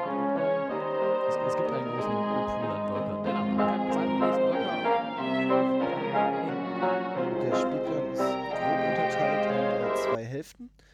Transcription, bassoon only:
0.06 C#3
0.37 C#4
0.70 G3
1.99 G#3
3.59 G#3
4.21 G#3
4.85 A#3
5.50 G3
6.15 G#3
6.82 F#3
7.51 G#3
8.19 G3
8.53 G#3

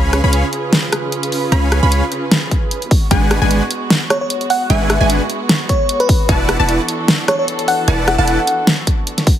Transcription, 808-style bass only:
Already playing: C#2
0.24 C#2
1.52 C#2
1.83 C#2
3.11 G#1
3.42 G#1
4.70 G#1
5.01 G#1
6.29 E1
6.60 E1
7.88 E1
8.18 E1

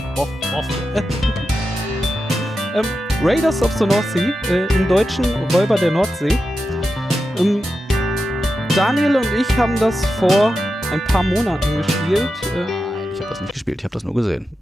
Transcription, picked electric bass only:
0.03 C2
0.44 G2
0.57 C2
1.09 C2
1.50 A1
1.90 C2
2.16 A2
2.56 G2
2.83 C2
3.10 A1
3.49 C2
3.76 A2
4.16 G2
4.42 C2
4.70 C2
5.10 E2
5.36 C3
5.76 A2
6.02 E2
6.30 C2
6.69 E2
6.96 C3
7.36 A2
7.63 E2
7.90 A1
8.30 C2
8.58 A2
8.97 G2
9.23 C2
9.50 A1
9.90 C2
10.18 A2
10.58 G2
10.82 D2
11.09 G1
11.49 B1
11.76 G2
12.16 E2
12.42 B1

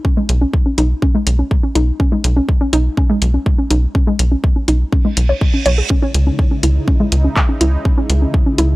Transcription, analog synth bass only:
0.29 B1
0.78 B1
1.27 B1
1.75 B1
2.24 B1
2.73 B1
3.22 B1
3.71 B1
4.19 B1
4.68 B1
5.17 B1
5.66 B1
6.14 C#2
6.63 C#2
7.12 C#2
7.61 C#2
8.10 C#2
8.58 C#2

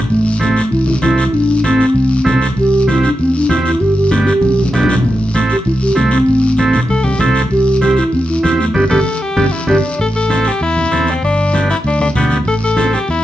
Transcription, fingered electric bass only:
0.10 A1
0.72 C2
1.02 C2
1.33 A1
1.94 C2
2.26 C2
2.56 C2
3.19 E2
3.50 E2
3.81 G1
4.43 B1
4.73 B1
5.04 A1
5.66 C2
5.96 C2
6.28 A1
6.89 C2
7.20 C2
7.50 C2
8.13 E2
8.44 E2
8.75 G1
8.91 G1
9.37 G1
9.69 G1
9.99 A1
10.61 E2
10.92 E2
11.23 G1
11.84 D2
12.16 D2
12.46 A1
13.09 E2

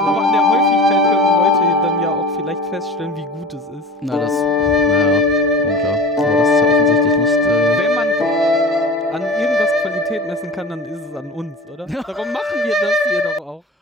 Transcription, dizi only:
Already playing: G5
4.14 D5
5.70 E5
6.21 D5
7.19 D5
8.21 E5
9.20 D5
12.14 D5

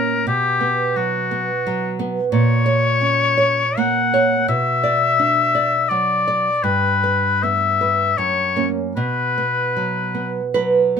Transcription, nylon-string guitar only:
Already playing: A#2 A#3 C#4
0.27 B2
0.61 B3
0.96 F#3
1.31 B3
1.67 F#3
1.99 B3
2.32 A#2
2.66 C#5
3.01 C#4
3.37 C#5
3.77 A#3
4.14 C#5
4.48 B2
4.83 D5
5.19 D4
5.55 D5
5.91 F#3
6.27 D5
6.64 G2
7.04 B4
7.43 B3
7.81 B4
8.18 F#2
8.56 A#3 C#4
8.97 B2
9.38 B3
9.77 F#3
10.14 B3
10.54 F#3 B4
10.97 B3

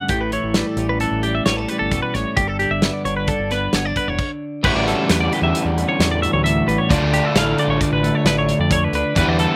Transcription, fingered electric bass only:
0.09 A1
0.43 A1
0.77 A1
1.11 A1
1.46 A1
1.81 G1
2.14 A1
2.37 G1
2.71 G1
3.05 G1
3.39 G1
3.73 G1
4.07 E1
4.64 A1
4.75 A1
5.10 E2
5.42 E2
5.65 E2
5.99 E2
6.34 D2
6.68 A1
6.90 D2
7.01 D2
7.35 A1
7.67 A1
7.92 A1
8.25 A1
8.59 F2
8.93 D2
9.16 E2
9.27 E2

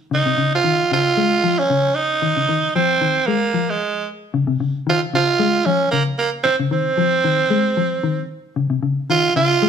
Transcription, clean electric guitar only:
0.11 C#3
0.26 C3
0.37 C#3
0.64 D#3
0.92 C#3
1.17 G#3
1.44 F3
1.70 C#3
2.22 D#3
2.37 C#3
2.49 D#3
2.76 F3
3.01 D#3
3.28 G#3
3.54 F3
4.34 C#3
4.47 C3
4.60 C#3
4.87 D#3
5.13 C#3
5.39 G#3
5.66 F3
5.93 C#3
6.45 muted clean electric guitar stroke
6.60 C#3
6.71 D#3
6.98 F3
7.24 D#3
7.50 G#3
7.77 F3
8.03 D#3
8.56 C#3
8.70 C3
8.83 C#3
9.10 D#3
9.36 C#3
9.62 G#3

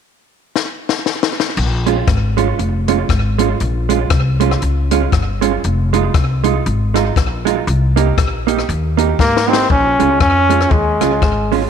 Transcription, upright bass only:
1.57 A#1
2.07 G#1
2.59 F1
3.09 G#1
3.61 A#1
4.11 C2
4.62 C#2
5.13 G1
5.64 F1
6.14 C2
6.66 G#1
7.17 A#1
7.67 C2
8.18 A#1
8.69 D#2
9.19 G#1
9.70 A#1
10.00 C#2
10.20 F2
10.71 D#2
11.01 C#2
11.22 G#1

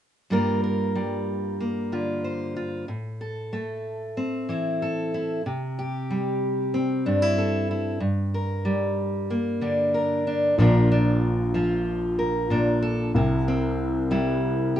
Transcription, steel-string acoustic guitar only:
0.30 G2 G3 A#3 F4 A#4
0.64 A#4
0.95 G3
1.60 A#3
1.92 D3 F4
2.24 C5
2.56 F4
2.88 A2
3.21 A4
3.53 A3
4.17 C4
4.49 E3 E4
4.82 A4
5.14 E4
5.46 C3
5.79 G4
6.11 G3
6.74 C4
7.06 G2 D4
7.22 E4
7.38 A4
7.71 E4
8.00 G2
8.34 A#4
8.65 G3
9.30 A#3
9.61 D3 D4
9.94 A#4
10.27 D4
10.58 A#2 F3 D4 F4 A#4
10.92 D4
11.54 F3 F4
12.19 A#4
12.50 A#2 D4
12.82 A4
13.16 C3 E4
13.48 C4
14.11 G3 E4
14.76 G4

